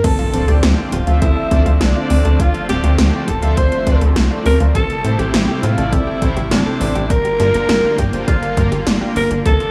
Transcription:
0.04 D2 D3 F3 A3 C4 A4 A5, kick, closed hi-hat, crash, impact
0.19 F4, closed hi-hat
0.33 D1 C4 D4 F4 A4 C5 D5, closed hi-hat
0.48 D2 G4 A4 G5, closed hi-hat
0.63 D2 C4, snare, closed hi-hat
0.78 D4 F4 A4 C5 D5
0.92 D1 C4 F4 F5, closed hi-hat
1.07 D2 D4 F4 A4 C5 E5, closed hi-hat
1.22 D2 C4 E4 E5, kick, closed hi-hat
1.36 A4
1.51 D2 C4 D4 F4 A4 C5 D5, kick, closed hi-hat
1.66 D2 F4, closed hi-hat
1.80 C2 C4 D4 D5, snare, closed hi-hat
1.95 D4 F4 A4 C5 D5
2.10 D2 C4, open hi-hat
2.25 D2 A4, closed hi-hat
2.39 D2 C4 F4 F5, kick, closed hi-hat
2.54 F4, closed hi-hat
2.69 D1 C4 D4 F4 G4 A4 C5 D5 G5, snare, closed hi-hat
2.84 D2 F4, closed hi-hat
2.98 D2 C4, snare, closed hi-hat
3.13 D4 F4 A4 C5 D5
3.28 D1 C4 A4 A5, kick, closed hi-hat
3.42 D2 D4 F4 A4 C5 E5, closed hi-hat
3.57 D2 C4 C5 C6, kick, closed hi-hat
3.72 F4, closed hi-hat
3.87 D2 C4 D4 F4 A4 C5 D5, kick, closed hi-hat
4.01 D2 A4, closed hi-hat
4.16 C2 C4, snare, closed hi-hat
4.31 D4 F4 A4 C5 D5
4.45 D2 C4 A#4 A#5, open hi-hat
4.60 D2 F4, closed hi-hat
4.75 A1 C3 G3 C4 E4 A4 A5, kick, closed hi-hat
4.90 A4, closed hi-hat
5.04 A2 C4 E4 G4 A4 C5, closed hi-hat
5.19 A1 G4 G5, closed hi-hat
5.34 A1 C4, snare, closed hi-hat
5.48 C4 E4 G4 A4 C5
5.63 A2 C4 F4 F5, closed hi-hat
5.78 A1 C4 E4 G4 A4 D5, closed hi-hat
5.92 A1 C4 E4 E5, kick, closed hi-hat
6.07 G4
6.22 A1 C4 E4 G4 A4 C5, kick, closed hi-hat
6.37 A1 G4, closed hi-hat
6.51 G1 C4 D4 D5, snare, closed hi-hat
6.66 C4 E4 G4 A4 C5
6.81 A1 C4, open hi-hat
6.95 A1 G4, closed hi-hat
7.10 G1 D3 G3 A#3 D4 F4 A#4 A#5, kick, closed hi-hat
7.25 G4, closed hi-hat
7.39 G2 A#3 D4 F4 G4 A#4, snare, closed hi-hat
7.54 G1 A#4, closed hi-hat
7.69 G1 D4, snare, closed hi-hat
7.84 A#3 D4 F4 G4 A#4
7.98 G2 D4 G4 G5, kick, closed hi-hat
8.13 G1 A#3 D4 F4 G4 C5, closed hi-hat
8.28 G1 D4 F4 F5, kick, closed hi-hat
8.42 A#4, closed hi-hat
8.57 G2 A#3 D4 F4 G4 A#4, kick, closed hi-hat
8.72 G1 G4, closed hi-hat
8.87 G1 D4, snare, closed hi-hat
9.01 A#3 D4 F4 G4 A#4
9.16 G1 D4 A#4 A#5, open hi-hat
9.31 G1 A#4, closed hi-hat
9.45 D2 C3 F3 A3 C4 D4 A4 A5, kick, closed hi-hat
9.60 F4, closed hi-hat

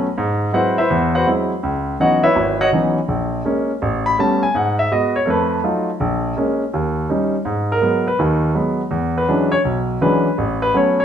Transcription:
0.18 G#2
0.52 F#3 G#3 C4 E4 F#4 B4 C5 F#5
0.78 E4 B4 C5 E5
0.90 E2
1.15 F#4 B4 C5 F#5
1.26 F#3 G#3 C4 E4
1.63 C#2
2.00 E3 F#3 B3 C#4 D#4 F#4 C#5 D#5 F#5
2.23 E4 B4 C#5 E5
2.36 G#1
2.61 F#4 C#5 D#5 F#5
2.72 E3 F#3 B3 C#4 D#4
3.08 A#1
3.45 G#3 A#3 C#4
3.82 A1
4.06 B5
4.18 G3 A3 B3 C#4 A5
4.43 G#5
4.55 G#2 F#5
4.79 E5
4.92 G#3 B3 F#4 D#5
5.16 C#5
5.26 F2 A3 A#4
5.30 B4
5.63 F#3 A3 D#4 F4
6.00 A#1
6.37 G#3 A#3 C#4
6.74 D#2
7.09 G3 C#4 D#4
7.45 G#2
7.72 A#4
7.82 F#3 G#3 B3
8.08 B4
8.19 D#2 D#3
8.55 F#3 G#3 B3
8.91 E2
9.18 B4
9.28 E3 F#3 G#3 C#4 D4
9.52 C#5
9.65 B1
10.01 E3 F#3 G#3 C#4 D4 B4
10.38 A1
10.62 B4
10.74 F#3 A3 B3 C#4 C#5
11.00 C#5

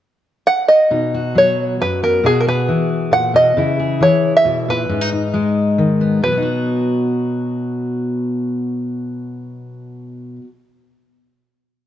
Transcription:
0.47 F#5
0.68 D#5
0.91 B2 D#4
1.14 F#4
1.35 F#3 C#5
1.80 F#2 B4
2.03 B3 A#4
2.24 B2 F#4 G#4
2.40 A#4
2.47 G#4 B4
2.68 E3
3.11 A#2 F#5
3.34 B2 D#5
3.57 C#3 E4
3.79 G#4
4.00 E3 C#5
4.37 E5
4.45 B2
4.68 A#2 B4
4.89 G#2 C#4
5.01 D#4
5.12 D#4
5.34 G#3
5.78 D#3
6.01 B3
6.22 B2 B4
6.27 F#3
6.32 B3
6.37 D#4
6.42 F#4

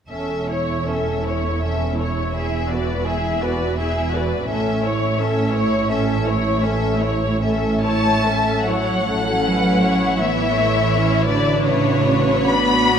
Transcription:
0.08 E1 E2 C#4 A4 E5
0.47 E4 C#5
0.86 C#4 A4 E5
1.24 E4 C#5
1.60 C#4 A4 E5
1.98 E4 C#5
2.33 E4 G#4 E5
2.69 F#4 B4 D5
3.04 E4 G#4 E5
3.41 F#4 B4 D5
3.76 E4 G#4 E5
4.11 F#4 B4 D5
4.45 A1 A2 C#4 A4 E5
4.82 E4 C#5
5.18 C#4 A4 E5
5.51 E4 C#5
5.89 C#4 A4 E5
6.25 E4 C#5
6.63 C#4 A4 E5
7.01 E4 C#5
7.41 C#4 A4 E5
7.80 A3 E4 C#5 A5
8.21 C#4 A4 E5
8.64 F#3 E4 C#5 F#5
9.05 A1 A3 C#4 E4 A4
9.46 B4
9.81 C#5
10.18 E3 B3 C#5 E5
10.56 A3
10.92 C#4
11.26 D3 F#3 D4 B4 D5
11.64 C#3 C#5
12.46 B3 D4 F#4 B5

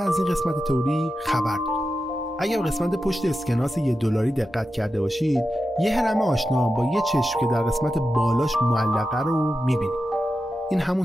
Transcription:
0.07 A#4 D6
0.47 D5
0.87 D5 F5
1.27 D#4 C6
1.68 C5 A5
2.09 C5 F5
2.50 D4 F5
2.91 A#4
3.31 F5
3.72 D5
4.13 F5
4.54 A#4
4.95 A#4
5.35 D5 F5
5.56 C5 D#5
5.76 D5 F5
5.96 F5 A5
6.16 D5 D#5 G5
6.55 F5 A5
6.75 G5 A#5
6.95 D5 A5 C6
7.15 F5 A5
7.35 A#4 G5 A#5
7.75 D#5
8.15 G5 A5 C6
8.54 D#5 A#5 D6
8.93 G5 A#5 D#6
9.33 D#5
9.73 A#4
10.12 D5 G5
10.52 D5 F5

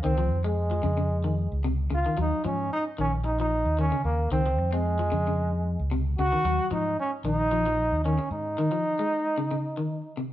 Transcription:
0.03 C#2 D#3 C4
0.18 F3
0.31 F2
0.44 G#3
0.71 F3
0.83 F2 C#3
0.97 C#3
1.24 D#3
1.52 C#2
1.64 C3
1.90 C#2 C#3 F4
2.06 D#3
2.17 D#2 F#3 D#4
2.45 G#2 F3 C#4
2.73 D#4
2.98 A#1 D#3 C#4
3.24 D#4, muted clean electric guitar stroke
3.40 F3 D#4
3.65 D#2
3.79 D#3 C#4
3.92 C#3
4.04 D#2 A#3
4.31 C#2 D#3 C4
4.46 muted clean electric guitar stroke
4.58 F2
4.73 G#3 C4
4.99 F3
5.12 F2 C#3
5.27 C#3
5.79 C#2
5.91 C3
6.17 C#2 C#3 F#4
6.32 D#3
6.44 D#2 F#3
6.71 G#2 F3 D#4
7.00 C#4
7.24 A#1 D#3 D#4
7.52 F3
7.66 F3
7.91 D#2
8.05 D#3 C#4
8.19 muted clean electric guitar stroke
8.31 G#2 D#4
8.58 D#3
8.72 F3
8.99 G#3
9.38 C#3
9.51 C#3
9.77 D#3
10.17 C3

